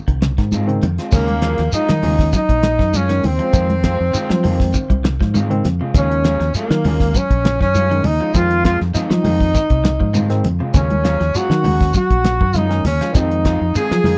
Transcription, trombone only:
1.14 1.70 A#3 loud
1.76 2.31 D#4 loud
2.36 2.98 D#4 loud
2.96 3.27 C#4 loud
3.25 5.05 C4 medium
5.97 6.52 C#4 loud
6.57 7.19 A#3 medium
7.18 7.61 C#4 loud
7.62 8.08 C#4 loud
8.06 8.37 D#4 loud
8.36 8.65 F4 loud
8.66 8.79 F4 loud
8.95 10.41 D#4 medium
10.77 11.38 C#4 loud
11.37 11.96 F#4 medium
11.96 12.59 F#4 loud
12.57 12.86 D#4 loud
12.88 13.18 C#4 medium
13.17 13.76 D#4 medium
13.77 14.17 G#4 medium

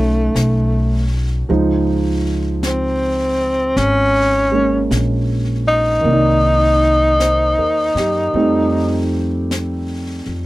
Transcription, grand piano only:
0.00 1.48 F#3 soft
0.00 1.49 A3 soft
0.00 1.50 C#4 soft
0.00 1.49 D#4 soft
1.49 6.06 F3 soft
1.49 4.50 G#3 soft
1.49 6.06 D#4 medium
1.49 6.06 C5 soft
4.52 6.05 G#3 soft
4.52 6.03 A#3 soft
4.52 6.07 C#4 soft
6.01 8.33 D#3 medium
6.01 8.34 A#3 soft
6.08 8.34 D#4 medium
6.08 8.36 D5 soft
7.21 7.92 C5 soft
7.58 8.18 A#4 soft
7.96 8.56 G4 soft
8.34 10.46 G3 soft
8.34 10.46 A3 soft
8.34 10.46 C4 soft
8.34 10.46 D#4 soft

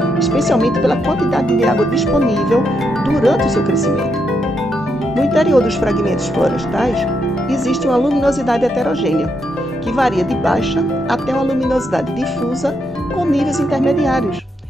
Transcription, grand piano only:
0.17 0.35 F5 medium
0.31 0.50 E5 medium
0.47 0.65 D5 medium
0.76 0.94 C5 loud
0.91 1.09 D5 medium
1.05 1.24 C5 medium
1.34 1.53 E5 medium
1.48 1.67 F5 medium
1.63 1.82 C5 loud
1.92 2.11 E5 medium
2.06 2.26 D5 loud
2.21 2.41 C5 medium
2.51 2.70 B4 loud
2.65 2.85 C5 medium
2.80 3.00 B4 medium
3.10 3.29 D5 medium
3.25 3.44 E5 medium
3.39 3.59 C5 loud
3.69 3.88 E5 medium
3.83 4.03 D5 loud
3.98 4.17 C5 medium
4.28 4.47 B4 loud
4.43 4.62 C5 medium
4.57 4.76 B4 medium
4.86 5.06 D5 medium
5.02 5.15 E5 medium
5.16 5.35 E5 loud
5.46 5.65 G5 medium
5.61 5.79 F5 medium
5.75 5.94 E5 medium
6.05 6.24 D5 loud
6.20 6.38 E5 medium
6.35 6.53 D5 medium
6.63 6.82 F5 medium
6.78 6.97 G5 medium
6.93 7.12 E5 loud
7.22 7.41 G5 medium
7.37 7.56 F5 medium
7.53 7.71 E5 medium
7.82 8.00 D5 medium
7.96 8.15 E5 medium
8.11 8.30 D5 medium
8.41 8.59 F5 medium
8.55 8.73 G5 medium
8.69 8.88 D5 medium
8.98 9.17 G5 medium
9.13 9.32 E5 medium
9.28 9.47 D5 medium
9.57 9.76 C5 medium
9.72 9.91 D5 medium
9.87 10.06 C5 medium
10.16 10.35 E5 medium
10.31 10.50 G5 medium
10.46 10.65 D5 medium
10.75 10.94 G5 medium
10.90 11.09 E5 medium
11.05 11.24 D5 medium
11.34 11.53 C5 medium
11.49 11.68 D5 medium
11.63 11.82 C5 medium
11.93 12.12 E5 medium
12.07 12.26 G5 medium
12.23 12.41 D5 medium
12.52 12.71 F5 medium
12.66 12.85 E5 medium
12.81 13.00 D5 medium
13.10 13.29 C5 medium
13.25 13.44 D5 medium
13.39 13.58 C5 medium
13.69 13.88 E5 medium
13.83 14.03 F5 medium
13.98 14.17 D5 medium
14.28 14.39 F5 medium

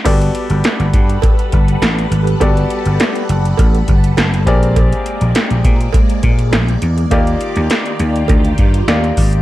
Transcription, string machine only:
0.05 4.43 G3 medium
0.05 4.43 A4 medium
0.05 4.43 B4 loud
0.05 4.43 F#5 medium
4.47 7.09 G#3 medium
4.47 7.09 A#3 medium
4.47 9.41 D5 loud
7.11 9.41 D#3 medium
7.11 9.41 F4 medium
7.11 9.41 G4 loud

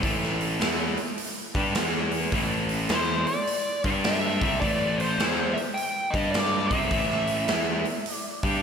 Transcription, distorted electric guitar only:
0.03 0.60 A2 medium
0.03 0.59 E3 medium
0.03 0.61 A3 loud
0.60 0.96 E3 medium
0.60 0.97 B3 medium
0.60 0.97 E4 medium
1.55 1.76 G3 medium
1.55 1.76 D4 loud
1.55 1.75 G4 loud
1.75 2.32 E3 medium
1.75 2.32 B3 medium
1.75 2.32 E4 loud
2.33 2.90 A2 medium
2.33 2.90 E3 medium
2.33 2.90 A3 loud
2.91 3.27 E3 medium
2.91 3.27 B3 medium
2.91 3.27 E4 medium
3.85 4.41 G3 medium
3.85 4.41 D4 medium
3.85 4.42 G4 loud
4.43 4.62 C3 medium
4.43 4.62 G3 medium
4.43 4.62 C4 medium
4.63 5.19 A2 medium
4.63 5.18 E3 medium
4.63 5.20 A3 loud
5.19 5.55 E3 medium
5.19 5.56 B3 medium
5.19 5.56 E4 loud
6.15 6.71 G3 loud
6.15 6.71 D4 loud
6.15 6.71 G4 loud
6.72 6.91 C3 medium
6.72 6.91 G3 medium
6.72 6.92 C4 medium
6.92 7.48 A2 loud
6.92 7.47 E3 loud
6.92 7.49 A3 loud
7.48 7.85 E3 loud
7.48 7.85 B3 medium
7.48 7.86 E4 loud
8.44 8.62 G3 loud
8.44 8.62 D4 loud
8.44 8.62 G4 loud

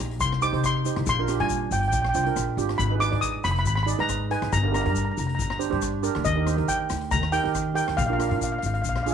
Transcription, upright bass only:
0.00 0.21 A#1 medium
0.21 0.46 C2 loud
0.53 0.87 C3 medium
0.97 1.04 C2 loud
1.07 1.41 A#1 loud
1.40 1.65 A#2 medium
1.71 1.93 G1 loud
1.93 2.10 A#1 loud
2.15 2.34 C2 medium
2.36 2.55 A#1 medium
2.57 2.77 G#1 medium
2.79 3.14 G#1 loud
3.12 3.37 G#2 loud
3.45 3.66 F1 loud
3.66 3.92 G#1 loud
3.99 4.33 G#2 medium
4.42 4.50 G#1 loud
4.53 4.87 G1 loud
4.85 5.10 G2 loud
5.18 5.39 F1 medium
5.39 5.65 G1 loud
5.72 6.06 G2 loud
6.16 6.24 D2 loud
6.25 6.60 D#2 loud
6.58 6.83 D#3 medium
6.90 7.13 D2 medium
7.11 7.37 D#2 loud
7.45 7.79 D#3 medium
7.88 7.96 D#2 loud
7.98 8.33 A#1 loud
8.31 8.56 A#2 medium
8.63 8.85 G#1 medium
8.85 9.11 A#1 loud

